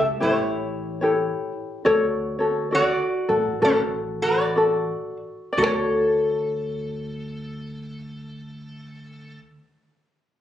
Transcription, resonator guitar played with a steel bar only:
0, 0, Header, 1, 2, 480
1, 0, Start_track
1, 0, Key_signature, 2, "major"
1, 0, Tempo, 806452
1, 606, Tempo, 848656
1, 1077, Time_signature, 4, 2, 24, 8
1, 1566, Tempo, 924499
1, 2526, Tempo, 1003344
1, 3006, Tempo, 1036269
1, 5246, End_track
2, 0, Start_track
2, 0, Title_t, "Resonator guitar played with a steel bar"
2, 0, Program_c, 0, 25
2, 135, Note_on_c, 0, 73, 73
2, 141, Note_on_c, 0, 64, 58
2, 886, Note_off_c, 0, 73, 0
2, 889, Note_off_c, 0, 64, 0
2, 1582, Note_on_c, 0, 66, 80
2, 1582, Note_on_c, 0, 74, 95
2, 2022, Note_off_c, 0, 66, 0
2, 2049, Note_on_c, 0, 69, 81
2, 2053, Note_on_c, 0, 61, 64
2, 2056, Note_off_c, 0, 74, 0
2, 2131, Note_off_c, 0, 69, 0
2, 2134, Note_off_c, 0, 61, 0
2, 2348, Note_on_c, 0, 74, 87
2, 2351, Note_on_c, 0, 66, 69
2, 2811, Note_off_c, 0, 74, 0
2, 2812, Note_off_c, 0, 66, 0
2, 3013, Note_on_c, 0, 69, 80
2, 4774, Note_off_c, 0, 69, 0
2, 5246, End_track
0, 0, End_of_file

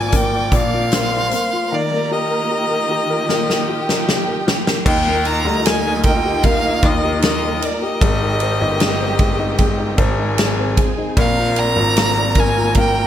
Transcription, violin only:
0, 0, Header, 1, 2, 480
1, 0, Start_track
1, 0, Key_signature, -3, "major"
1, 0, Tempo, 789474
1, 1036, Time_signature, 4, 2, 24, 8
1, 7944, End_track
2, 0, Start_track
2, 0, Title_t, "Violin"
2, 0, Program_c, 0, 40
2, 0, Note_on_c, 0, 80, 97
2, 95, Note_on_c, 0, 79, 98
2, 104, Note_off_c, 0, 80, 0
2, 336, Note_on_c, 0, 77, 106
2, 345, Note_off_c, 0, 79, 0
2, 1059, Note_on_c, 0, 74, 91
2, 1068, Note_off_c, 0, 77, 0
2, 1288, Note_off_c, 0, 74, 0
2, 1292, Note_on_c, 0, 75, 96
2, 2700, Note_off_c, 0, 75, 0
2, 2960, Note_on_c, 0, 79, 108
2, 3201, Note_on_c, 0, 82, 101
2, 3210, Note_off_c, 0, 79, 0
2, 3443, Note_on_c, 0, 80, 100
2, 3452, Note_off_c, 0, 82, 0
2, 3677, Note_off_c, 0, 80, 0
2, 3680, Note_on_c, 0, 79, 89
2, 3913, Note_on_c, 0, 77, 102
2, 3922, Note_off_c, 0, 79, 0
2, 4165, Note_on_c, 0, 75, 98
2, 4175, Note_off_c, 0, 77, 0
2, 4397, Note_off_c, 0, 75, 0
2, 4401, Note_on_c, 0, 75, 90
2, 4651, Note_on_c, 0, 74, 84
2, 4661, Note_off_c, 0, 75, 0
2, 4760, Note_off_c, 0, 74, 0
2, 4764, Note_on_c, 0, 75, 86
2, 6175, Note_off_c, 0, 75, 0
2, 6802, Note_on_c, 0, 77, 108
2, 7044, Note_on_c, 0, 82, 116
2, 7053, Note_off_c, 0, 77, 0
2, 7536, Note_on_c, 0, 80, 110
2, 7545, Note_off_c, 0, 82, 0
2, 7766, Note_off_c, 0, 80, 0
2, 7775, Note_on_c, 0, 79, 110
2, 7944, Note_off_c, 0, 79, 0
2, 7944, End_track
0, 0, End_of_file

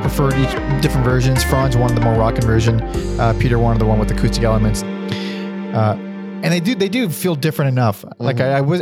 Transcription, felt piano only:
0, 0, Header, 1, 2, 480
1, 0, Start_track
1, 0, Key_signature, -2, "minor"
1, 0, Tempo, 526316
1, 1002, Time_signature, 4, 2, 24, 8
1, 7863, End_track
2, 0, Start_track
2, 0, Title_t, "Felt piano"
2, 0, Program_c, 0, 0
2, 0, Control_c, 0, 64, 127
2, 0, Note_on_c, 0, 55, 100
2, 0, Note_on_c, 0, 60, 107
2, 0, Note_on_c, 0, 63, 109
2, 0, Note_on_c, 0, 67, 75
2, 0, Note_on_c, 0, 69, 80
2, 45, Note_off_c, 0, 55, 0
2, 45, Note_on_c, 0, 55, 92
2, 158, Note_off_c, 0, 55, 0
2, 162, Note_off_c, 0, 60, 0
2, 162, Note_on_c, 0, 60, 97
2, 276, Note_off_c, 0, 60, 0
2, 279, Note_on_c, 0, 55, 92
2, 395, Note_off_c, 0, 55, 0
2, 398, Note_off_c, 0, 63, 0
2, 398, Note_on_c, 0, 63, 101
2, 514, Note_off_c, 0, 63, 0
2, 518, Note_on_c, 0, 55, 98
2, 634, Note_off_c, 0, 55, 0
2, 641, Note_off_c, 0, 67, 0
2, 641, Note_on_c, 0, 67, 80
2, 710, Note_off_c, 0, 67, 0
2, 762, Note_on_c, 0, 67, 75
2, 831, Note_off_c, 0, 67, 0
2, 879, Note_off_c, 0, 69, 0
2, 879, Note_on_c, 0, 69, 81
2, 995, Note_off_c, 0, 69, 0
2, 1002, Note_on_c, 0, 53, 86
2, 1013, Control_c, 0, 64, 0
2, 1117, Note_off_c, 0, 53, 0
2, 1120, Note_on_c, 0, 60, 97
2, 1179, Control_c, 0, 64, 127
2, 1235, Note_off_c, 0, 60, 0
2, 1242, Note_on_c, 0, 53, 97
2, 1356, Note_off_c, 0, 53, 0
2, 1358, Note_on_c, 0, 62, 102
2, 1474, Note_off_c, 0, 62, 0
2, 1475, Note_on_c, 0, 53, 99
2, 1593, Note_off_c, 0, 53, 0
2, 1599, Note_on_c, 0, 65, 76
2, 1669, Note_off_c, 0, 65, 0
2, 1717, Note_on_c, 0, 65, 76
2, 1788, Note_off_c, 0, 65, 0
2, 1838, Note_on_c, 0, 69, 78
2, 1955, Note_off_c, 0, 69, 0
2, 1958, Note_on_c, 0, 53, 85
2, 2074, Note_off_c, 0, 53, 0
2, 2079, Note_on_c, 0, 60, 97
2, 2195, Note_off_c, 0, 60, 0
2, 2201, Note_on_c, 0, 69, 68
2, 2316, Note_off_c, 0, 69, 0
2, 2320, Note_on_c, 0, 53, 100
2, 2425, Note_off_c, 0, 53, 0
2, 2439, Note_on_c, 0, 53, 84
2, 2548, Note_off_c, 0, 53, 0
2, 2561, Note_on_c, 0, 53, 73
2, 2630, Note_off_c, 0, 53, 0
2, 2681, Note_on_c, 0, 53, 92
2, 2693, Control_c, 0, 64, 0
2, 2789, Control_c, 0, 64, 127
2, 2935, Control_c, 0, 64, 0
2, 3111, Control_c, 0, 64, 127
2, 3128, Note_off_c, 0, 53, 0
2, 7863, End_track
0, 0, End_of_file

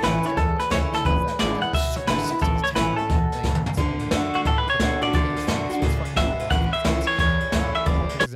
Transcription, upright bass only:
0, 0, Header, 1, 3, 480
1, 0, Start_track
1, 0, Key_signature, 3, "major"
1, 0, Tempo, 341103
1, 1479, Time_signature, 4, 2, 24, 8
1, 11629, End_track
2, 0, Start_track
2, 0, Title_t, "Upright bass"
2, 0, Program_c, 0, 32
2, 45, Note_on_c, 0, 33, 91
2, 288, Note_off_c, 0, 33, 0
2, 519, Note_on_c, 0, 40, 95
2, 765, Note_off_c, 0, 40, 0
2, 1002, Note_on_c, 0, 39, 91
2, 1247, Note_off_c, 0, 39, 0
2, 1481, Note_on_c, 0, 28, 97
2, 1726, Note_off_c, 0, 28, 0
2, 1973, Note_on_c, 0, 32, 95
2, 2213, Note_off_c, 0, 32, 0
2, 2438, Note_on_c, 0, 38, 91
2, 2685, Note_off_c, 0, 38, 0
2, 2764, Note_on_c, 0, 28, 94
2, 2892, Note_off_c, 0, 28, 0
2, 2918, Note_on_c, 0, 32, 88
2, 3165, Note_off_c, 0, 32, 0
2, 3404, Note_on_c, 0, 33, 98
2, 3649, Note_off_c, 0, 33, 0
2, 3868, Note_on_c, 0, 33, 92
2, 4118, Note_off_c, 0, 33, 0
2, 4355, Note_on_c, 0, 40, 90
2, 4603, Note_off_c, 0, 40, 0
2, 4839, Note_on_c, 0, 42, 94
2, 5086, Note_off_c, 0, 42, 0
2, 5310, Note_on_c, 0, 38, 100
2, 5601, Note_off_c, 0, 38, 0
2, 5796, Note_on_c, 0, 42, 90
2, 6085, Note_off_c, 0, 42, 0
2, 6268, Note_on_c, 0, 45, 93
2, 6560, Note_off_c, 0, 45, 0
2, 6754, Note_on_c, 0, 47, 97
2, 7043, Note_off_c, 0, 47, 0
2, 7232, Note_on_c, 0, 38, 99
2, 7522, Note_off_c, 0, 38, 0
2, 7704, Note_on_c, 0, 42, 92
2, 7998, Note_off_c, 0, 42, 0
2, 8194, Note_on_c, 0, 45, 92
2, 8483, Note_off_c, 0, 45, 0
2, 8676, Note_on_c, 0, 32, 94
2, 8964, Note_off_c, 0, 32, 0
2, 9160, Note_on_c, 0, 33, 97
2, 9446, Note_off_c, 0, 33, 0
2, 9632, Note_on_c, 0, 37, 95
2, 9921, Note_off_c, 0, 37, 0
2, 10114, Note_on_c, 0, 40, 93
2, 10402, Note_off_c, 0, 40, 0
2, 10592, Note_on_c, 0, 42, 88
2, 10881, Note_off_c, 0, 42, 0
2, 11071, Note_on_c, 0, 28, 91
2, 11360, Note_off_c, 0, 28, 0
2, 11554, Note_on_c, 0, 32, 91
2, 11629, Note_off_c, 0, 32, 0
2, 11629, End_track
3, 0, Start_track
3, 0, Title_t, "Muted upright bass strokes"
3, 839, Note_on_c, 9, 29, 72
3, 979, Note_off_c, 9, 29, 0
3, 1321, Note_on_c, 9, 29, 72
3, 1462, Note_off_c, 9, 29, 0
3, 1801, Note_on_c, 9, 29, 67
3, 1941, Note_off_c, 9, 29, 0
3, 2283, Note_on_c, 9, 29, 76
3, 2423, Note_off_c, 9, 29, 0
3, 3237, Note_on_c, 9, 29, 71
3, 3378, Note_off_c, 9, 29, 0
3, 3706, Note_on_c, 9, 29, 70
3, 3847, Note_off_c, 9, 29, 0
3, 4190, Note_on_c, 9, 29, 73
3, 4330, Note_off_c, 9, 29, 0
3, 4664, Note_on_c, 9, 29, 74
3, 4805, Note_off_c, 9, 29, 0
3, 5141, Note_on_c, 9, 29, 68
3, 5282, Note_off_c, 9, 29, 0
3, 5632, Note_on_c, 9, 29, 71
3, 5773, Note_off_c, 9, 29, 0
3, 6113, Note_on_c, 9, 29, 69
3, 6254, Note_off_c, 9, 29, 0
3, 6589, Note_on_c, 9, 29, 74
3, 6730, Note_off_c, 9, 29, 0
3, 7074, Note_on_c, 9, 29, 68
3, 7215, Note_off_c, 9, 29, 0
3, 7549, Note_on_c, 9, 29, 69
3, 7690, Note_off_c, 9, 29, 0
3, 8021, Note_on_c, 9, 29, 79
3, 8161, Note_off_c, 9, 29, 0
3, 8505, Note_on_c, 9, 29, 70
3, 8645, Note_off_c, 9, 29, 0
3, 8984, Note_on_c, 9, 29, 71
3, 9125, Note_off_c, 9, 29, 0
3, 9461, Note_on_c, 9, 29, 75
3, 9601, Note_off_c, 9, 29, 0
3, 10440, Note_on_c, 9, 29, 68
3, 10581, Note_off_c, 9, 29, 0
3, 10921, Note_on_c, 9, 29, 73
3, 11061, Note_off_c, 9, 29, 0
3, 11629, End_track
0, 0, End_of_file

